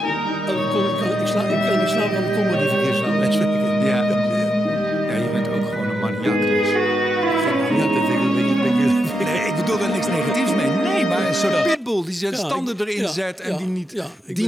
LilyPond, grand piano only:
\new Staff \with { instrumentName = "Grand piano" } { \time 6/8 \key dis \phrygian \tempo 4. = 42 dis,16 dis'16 ais,16 ais16 ais,16 ais16 dis,16 dis'16 ais,16 ais16 ais,16 ais16 | dis,16 dis'16 ais,16 ais16 ais,16 ais16 dis,16 dis'16 ais,16 ais16 ais,16 ais16 | <gis, b dis' gis'>4. <e, cis' e' gis'>4. | g,4. <cis' dis' ais'>4. | }